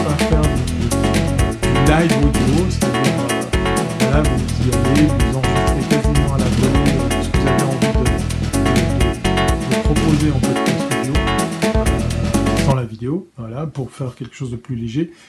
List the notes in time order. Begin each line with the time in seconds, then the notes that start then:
Already playing: E3, sub drop
0.09 snare, shaker
0.20 A3, snare, clap, ride, shaker
0.32 A3, kick
0.43 E1 A3 C#4 E4 F#4, kick, ride, shaker
0.56 snare, shaker
0.67 ride, shaker
0.80 snare
0.91 F#1 A3 C#4 E4 F#4, ride, shaker
1.04 A3 C#4 E4 F#4, snare, shaker
1.15 E3, snare, clap, ride, shaker
1.27 C#4, shaker
1.39 A3 C#4 E4 F#4, kick, ride, shaker
1.52 shaker
1.63 F#1 F#3 A3 C#4 E4 F#4, ride, shaker
1.75 A3 C#4 E4 F#4, shaker
1.87 E3, kick, ride, shaker
1.99 snare, shaker
2.10 A3, snare, clap, ride, shaker
2.23 A3, kick
2.34 E1 A3 C#4 E4 F#4, snare, ride, shaker
2.40 snare, ride
2.47 snare, ride, shaker
2.53 snare, ride
2.58 ride, shaker
2.81 A3 C#4 E4 F#4, snare, ride, shaker
2.94 A3 C#4 E4 F#4, ride, shaker
3.05 E3, snare, clap, ride, shaker
3.18 C#4, snare, shaker
3.29 A3 C#4 E4 F#4, ride, shaker
3.41 shaker
3.53 F#1 F#3 A3 C#4 E4 F#4, kick, ride, shaker
3.65 A3 C#4 E4 F#4, shaker
3.77 E3, snare, ride, shaker
3.89 snare, shaker
4.01 A3, snare, clap, ride, shaker
4.13 A3, kick
4.25 E1 A3 C#4 E4 F#4, kick, ride, shaker
4.37 snare, shaker
4.48 ride, shaker
4.60 snare
4.72 F#1 A3 C#4 E4 F#4, ride, shaker
4.85 A3 C#4 E4 F#4, snare, shaker
4.96 E3, snare, clap, ride, shaker
5.09 C#4, shaker
5.20 A3 C#4 E4 F#4, kick, ride, shaker
5.33 shaker
5.43 F#1 F#3 A3 C#4 E4 F#4, ride, shaker
5.56 A3 C#4 E4 F#4, shaker
5.67 E3, kick, ride, shaker
5.80 snare, shaker
5.91 A3, snare, clap, ride, shaker
6.04 A3, kick, shaker
6.15 E1 A3 C#4 E4 F#4, kick, ride, shaker
6.28 shaker
6.39 snare, ride, shaker
6.45 snare, ride
6.51 snare, ride, shaker
6.57 snare, ride
6.63 F#1 A3 C#4 E4 F#4, snare, ride, shaker
6.75 A3 C#4 E4 F#4, kick, shaker
6.87 E1 E3, snare, clap, ride, shaker
6.99 C#4, snare, shaker
7.11 A3 C#4 E4 F#4, ride, shaker
7.23 shaker
7.34 F#1 F#3 A3 C#4 E4 F#4, kick, ride, shaker
7.47 A3 C#4 E4 F#4, shaker
7.57 E3, snare, ride, shaker
7.71 snare, shaker
7.82 A3, snare, clap, ride, shaker
7.94 A3, kick
8.05 E1 A3 C#4 E4 F#4, kick, ride, shaker
8.18 snare, shaker
8.30 ride, shaker
8.42 snare
8.53 F#1 A3 C#4 E4 F#4, ride, shaker
8.65 A3 C#4 E4 F#4, snare, shaker
8.77 E3, snare, clap, ride, shaker
8.89 C#4, shaker
9.01 A3 C#4 E4 F#4, kick, ride, shaker
9.14 shaker
9.24 F#1 F#3 A3 C#4 E4 F#4, ride, shaker
9.37 A3 C#4 E4 F#4, shaker
9.48 E3, kick, ride, shaker
9.61 snare, shaker
9.72 A3, snare, clap, ride, shaker
9.85 A3, kick
9.96 E1 A3 C#4 E4 F#4, snare, ride, shaker
10.02 snare, ride
10.08 snare, ride, shaker
10.13 snare, ride
10.20 ride, shaker
10.43 A3 C#4 E4 F#4, snare, ride, shaker
10.56 A3 C#4 E4 F#4, ride, shaker
10.67 E3, snare, clap, ride, shaker
10.79 C#4, snare, shaker
10.91 A3 C#4 E4 F#4, ride, shaker
11.04 shaker
11.15 F#1 F#3 A3 C#4 E4 F#4, kick, ride, shaker
11.27 A3 C#4 E4 F#4, shaker
11.38 E3, snare, ride, shaker
11.51 snare, shaker
11.63 A3, snare, clap, ride, shaker
11.75 A3, kick
11.86 E1 A3 C#4 E4 F#4, kick, ride, shaker
11.99 snare, shaker
12.10 ride, shaker
12.24 snare
12.34 F#1 A3 C#4 E4 F#4, snare, ride, shaker
12.46 A3 C#4 E4 F#4, snare, ride, shaker
12.58 E3, snare, clap, ride, shaker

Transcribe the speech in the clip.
pas faire du, euh, du live audio, c'est-à-dire euh, ben voilà, vous y allez, vous enregistrez quasiment à la volée ce que vous avez envie de, proposer en podcast audio. Euh, sans la vidéo, voilà, pour faire quelque chose de plus léger.